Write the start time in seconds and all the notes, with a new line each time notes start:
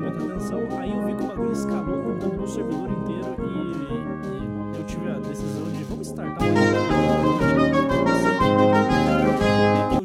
Already playing: A#1 G4 D#5
0.01 G3 A#3 C#4 G4 D#5
0.17 G3 A#3 D#4 G4 D#5, snare
0.35 C2 G#3 F#4, concert bass drum
0.52 G#3 A#3 D#4 F#4 D#5
0.68 G#3 C4 D#4 F#4 D#5, snare
0.85 C2 G#3, concert bass drum
1.02 G#3 D#4 F#4 D#5
1.18 G#3 C4 D#4 F#4 D#5, snare
1.36 C#2 A#3 F4 C#5, concert bass drum
1.53 G#3 C#4 F4 F5
1.69 G#3 C#4 F4 F5, snare
1.85 G#1 C#4, concert bass drum
2.03 G#3 A#3 C#4 F4 F5
2.19 G3 G#3 C#4 F4 F5, snare
2.36 C2 G#3 D#4 C5, concert bass drum
2.53 G#3 A#3 D#4 C5
2.71 G#3 C4 D#4 C5, snare
2.87 C2 G#3 D#4 C5, concert bass drum
3.04 G#3 D#4 C5
3.20 G#3 C4 D#4 C5, snare
3.37 C#2 A#3 F4 C#5, concert bass drum
3.54 F3 C#4 D#4 F4 A#4
3.71 F3 C#4 F4 A#4, snare
3.88 D#2 A#3 G4 C#5, concert bass drum
4.04 G3 C#4 D#4 A#4
4.21 G3 C#4 D#4 A#4, snare
4.38 G#2 G#3 G#4 C5, concert bass drum
4.55 G#3 C4 D#4 C5
4.72 G#3 C4 D#4 C5, snare
4.89 D#2, concert bass drum
5.05 G#3 C4 D#4 C5
5.22 G#3 C4 D#4 C5, snare
5.38 G#2, concert bass drum, snare
5.55 G#3 C4 D#4 C5
5.72 G#3 C4 D#4 C5
5.89 D#2, concert bass drum, snare
6.05 G#3 C4 D#4 C5
6.22 G#3 C4 D#4 G4 C5 G5
6.38 G#2 D#3 C4 F4 G#4 G#5, concert bass drum, snare, crash
6.55 G#3 C4 D#4 A#4 A#5, snare
6.72 G#3 C4 D#4 C5 C6, snare
6.89 D#2 D#4 G#4 G#5, concert bass drum, snare
7.06 G#3 C4 D#4
7.22 G#3 C4 D#4 C5 C6
7.39 D#2 G3 C#4 A#4 A#5, concert bass drum, snare
7.56 G3 C#4 D#4 D#5 D#6
7.72 G3 C#4 D#4 C#5 C#6, snare
7.89 A#1 C5 C6, concert bass drum, snare
8.06 G3 C#4 D#4 A#4 A#5
8.22 G3 C#4 D#4 A#4 A#5, snare
8.39 G#2 G#3 C4 C5 C6, concert bass drum, snare, crash
8.55 G#3 C4 D#4 C5 C6, snare
8.72 G#3 C4 D#4 A#4 A#5, snare
8.88 D#2 G#4 G#5, concert bass drum, snare
9.06 G#3 C4 D#4 F4 F5
9.22 G#3 C4 D#4 G4 G5
9.39 G#2 D#4 G#4 G#5, concert bass drum, snare
9.58 G#3 C4 D#4
9.74 G#3 C4 D#4, snare
9.91 D#2 C4, concert bass drum, snare